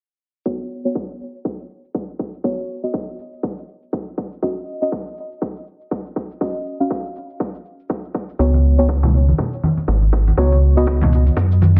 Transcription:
0.46 0.82 B3 medium
0.46 0.82 F#4 medium
0.46 0.82 C#5 medium
0.46 kick loud
0.46 cabasa medium
0.60 cabasa soft
0.71 cabasa soft
0.85 0.93 B3 medium
0.85 0.92 F#4 medium
0.85 0.92 C#5 medium
0.85 cabasa medium
0.95 kick loud
0.95 cabasa soft
1.10 cabasa soft
1.20 cabasa medium
1.35 cabasa soft
1.45 kick loud
1.45 cabasa soft
1.59 cabasa medium
1.70 cabasa soft
1.84 cabasa soft
1.95 kick loud
1.95 cabasa medium
2.09 cabasa soft
2.19 kick medium
2.19 cabasa soft
2.34 cabasa medium
2.44 2.80 B3 medium
2.44 2.80 F#4 medium
2.44 2.80 C#5 medium
2.44 kick loud
2.44 cabasa medium
2.58 cabasa soft
2.69 cabasa soft
2.83 4.40 B3 medium
2.83 4.40 F#4 medium
2.83 4.40 D#5 medium
2.83 cabasa medium
2.94 kick loud
2.94 cabasa soft
3.08 cabasa soft
3.19 cabasa medium
3.33 cabasa soft
3.43 kick loud
3.43 cabasa soft
3.58 cabasa medium
3.68 cabasa soft
3.83 cabasa soft
3.93 kick loud
3.93 cabasa medium
4.07 cabasa soft
4.18 kick medium
4.18 cabasa soft
4.32 cabasa medium
4.43 4.78 C#4 medium
4.43 4.78 F#4 medium
4.43 4.78 D#5 medium
4.43 kick loud
4.43 cabasa medium
4.57 cabasa medium
4.68 cabasa soft
4.82 4.89 C#4 medium
4.82 4.89 F#4 medium
4.82 4.89 D#5 medium
4.82 cabasa medium
4.92 kick loud
4.92 cabasa soft
5.07 cabasa soft
5.17 cabasa medium
5.32 cabasa medium
5.42 kick loud
5.42 cabasa soft
5.56 cabasa medium
5.67 cabasa medium
5.81 cabasa medium
5.91 kick loud
5.91 cabasa medium
6.06 cabasa soft
6.16 kick medium
6.16 cabasa soft
6.31 cabasa medium
6.41 6.77 C#4 medium
6.41 6.77 F#4 medium
6.41 6.77 D#5 medium
6.41 kick loud
6.41 cabasa medium
6.56 cabasa medium
6.66 cabasa soft
6.80 8.37 C#4 medium
6.80 8.37 F#4 medium
6.80 8.37 F5 medium
6.80 cabasa medium
6.91 kick loud
6.91 cabasa soft
7.05 cabasa soft
7.16 cabasa medium
7.30 cabasa soft
7.40 kick loud
7.40 cabasa soft
7.55 cabasa medium
7.65 cabasa soft
7.80 cabasa soft
7.90 kick loud
7.90 cabasa medium
8.04 cabasa soft
8.15 kick medium
8.15 cabasa medium
8.29 cabasa medium
8.39 9.33 C#2 medium
8.39 8.75 B3 medium
8.39 8.75 F#4 medium
8.39 8.75 C#5 loud
8.39 kick loud
8.39 cabasa medium
8.54 muted conga soft
8.54 cabasa soft
8.64 cabasa soft
8.79 8.86 B3 medium
8.79 8.86 F#4 medium
8.79 8.86 C#5 medium
8.79 cabasa medium
8.89 kick loud
8.89 muted conga soft
8.89 cabasa soft
9.03 high conga medium
9.03 low conga loud
9.03 cabasa soft
9.14 muted conga soft
9.14 cabasa medium
9.28 high conga medium
9.28 cabasa soft
9.38 kick loud
9.38 muted conga soft
9.38 low conga medium
9.38 cabasa soft
9.53 cabasa medium
9.63 high conga medium
9.63 cabasa soft
9.77 muted conga soft
9.77 cabasa soft
9.88 10.32 G#1 medium
9.88 kick loud
9.88 cabasa medium
10.02 muted conga soft
10.02 cabasa soft
10.13 kick medium
10.13 cabasa soft
10.28 muted conga soft
10.28 high conga medium
10.28 cabasa medium
10.37 11.31 C#2 medium
10.37 10.73 B3 medium
10.37 10.73 F#4 medium
10.37 10.73 C#5 medium
10.37 kick loud
10.37 cabasa medium
10.52 muted conga soft
10.52 cabasa soft
10.63 cabasa soft
10.77 11.80 B3 medium
10.77 11.80 F#4 medium
10.77 11.80 D#5 medium
10.77 cabasa medium
10.87 kick loud
10.87 muted conga soft
10.87 cabasa soft
11.01 high conga medium
11.01 low conga loud
11.01 cabasa soft
11.12 muted conga soft
11.12 cabasa medium
11.27 high conga medium
11.27 cabasa soft
11.37 11.80 F#2 loud
11.37 kick loud
11.37 muted conga soft
11.37 cabasa soft
11.52 cabasa medium
11.62 high conga medium
11.62 cabasa soft
11.76 muted conga soft
11.76 cabasa soft

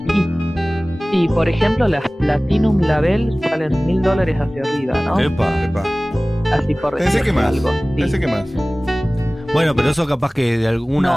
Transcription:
0.05 0.49 E2 loud
0.05 1.25 E3 medium
0.05 1.26 B3 medium
0.05 1.27 D4 medium
0.05 0.23 G#4 loud
0.10 0.16 G4 medium
0.17 1.31 G#3 medium
0.55 0.93 E2 medium
0.55 0.81 G4 medium
1.00 1.25 G#4 medium
1.26 1.70 A1 loud
1.26 2.46 A3 medium
1.26 2.47 G4 medium
1.26 2.48 B4 medium
1.31 2.49 C5 medium
1.60 1.74 A4 medium
1.76 1.88 G1 medium
2.20 2.46 C2 loud
2.20 2.35 G4 medium
2.48 2.91 D2 loud
2.48 3.68 D3 medium
2.48 3.69 C4 medium
2.48 3.69 E4 medium
2.53 3.70 F#4 medium
2.82 2.95 A4 medium
2.97 3.36 C2 medium
3.42 3.56 E4 medium
3.69 4.13 B1 loud
3.69 4.89 B2 medium
3.69 4.90 B3 medium
3.69 4.91 D4 medium
3.74 4.91 A4 medium
4.03 4.16 F#4 medium
4.18 4.45 A1 loud
4.63 4.77 A4 medium
4.90 5.34 E2 medium
4.90 6.10 E3 medium
4.90 6.11 B3 medium
4.90 6.12 D4 medium
4.90 5.07 G#4 medium
4.95 6.13 G#3 medium
5.40 5.78 E2 medium
5.40 5.66 G4 medium
5.84 6.10 G#4 medium
6.11 6.55 A1 medium
6.11 7.31 A3 medium
6.11 7.32 G4 medium
6.11 7.33 B4 medium
6.16 7.34 C5 medium
6.45 6.59 A4 medium
6.61 6.73 G1 medium
7.05 7.31 C2 medium
7.05 7.19 G4 medium
7.33 7.76 D2 loud
7.33 8.53 D3 medium
7.33 8.53 C4 medium
7.33 8.54 E4 medium
7.38 8.55 F#4 medium
7.66 7.80 A4 medium
7.82 8.20 C2 medium
8.27 8.41 E4 medium
8.54 8.97 B1 loud
8.54 9.74 B2 medium
8.54 9.75 B3 medium
8.54 9.76 D4 medium
8.59 9.76 A4 medium
8.87 9.01 F#4 medium
9.03 9.30 A1 medium
9.48 9.62 A4 medium
9.75 9.93 E2 medium
9.75 9.93 E3 medium
9.75 9.93 B3 medium
9.75 9.93 D4 medium
9.75 9.92 G#4 loud
9.80 9.86 F#4 medium
9.86 9.93 G#3 medium

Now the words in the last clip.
Y, y por ejemplo, las Platinum Label salen mil dólares hacia arriba, ¿no? Epa. Epa. Así por Pensé que más. algo. sí. Pensé que más. Bueno, pero eso capaz que de alguna.